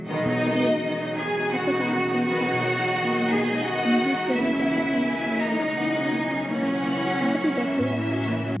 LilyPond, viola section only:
\new Staff \with { instrumentName = "Viola section" } { \clef bass \time 12/8 \key b \major \tempo 4. = 56 <dis b>16 <fis dis'>16 <dis b>16 <fis dis'>16 <dis b>16 <fis dis'>16 <dis b>16 <fis dis'>16 <dis b>16 <fis dis'>16 <dis b>16 <fis dis'>16 <dis b>16 <fis dis'>16 <dis b>16 <fis dis'>16 <dis b>16 <fis dis'>16 <dis b>16 <fis dis'>16 <dis b>16 <fis dis'>16 <dis b>16 <fis dis'>16 | <e ais>16 <fis cis'>16 <e ais>16 <fis cis'>16 <e ais>16 <fis cis'>16 <e ais>16 <fis cis'>16 <e ais>16 <fis cis'>16 <e ais>16 <fis cis'>16 <e ais>16 <fis cis'>16 <e ais>16 <fis cis'>16 <e ais>16 <fis cis'>16 <e ais>16 <fis cis'>16 <e ais>16 <fis cis'>16 <e ais>16 <fis cis'>16 | }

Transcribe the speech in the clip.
Iya, aku salah tingkah karena bius dari tatapan matanya itu. Aku tidak kuat